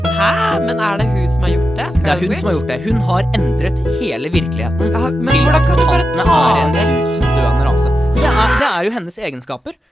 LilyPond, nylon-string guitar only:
\new Staff \with { instrumentName = "Nylon-string guitar" } { \time 9/8 \key e \major \tempo 4. = 42 e8 <e' gis' b'>8 b,8 <e' gis' b'>8 e8 <e' gis' b'>8 b,8 <e' gis' b'>8 <e' gis' b'>8 | e8 <e' gis' b'>8 b,8 <e' b'>8 e8 <e' gis' b'>8 b,8 <e gis' b'>8 <b gis' b'>8 | }